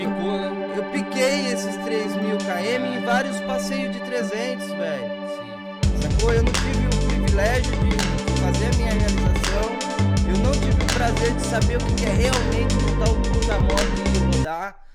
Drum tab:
HH |----------------|----------o-----|----------------|----------------|
CP |----------------|----------------|----------------|----------------|
SD |----------------|----------------|----------------|----------------|
BD |----------------|----------------|----------------|----------------|

HH |x-xox---x-x-xox-|x-xox---x-xox-o-|x-xox---x-x-xox-|x-xox-x-x-xox-o-|
CP |--------x-------|--------x-------|--------x-------|--------x-------|
SD |-----r-r------r-|-----r-r---r----|-----r-r------r-|-----r-r---r----|
BD |o--o--o---------|o--o--o---------|o--o--o---------|o--o--o---------|

HH |x-xox---x-x-xox-|x-xox---x-xox-o-|
CP |--------x-------|--------x-------|
SD |-----r-r------r-|-----r-r---r----|
BD |o--o--o---------|o--o--o---------|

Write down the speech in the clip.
Você picou, né? Eu piquei esses 3 mil km é. em vários passeios de 300, velho. Sim. Sacou? Eu não tive o privilégio de fazer a minha realização. Eu não tive o prazer de saber o que é realmente montar o cu na moto e rodar.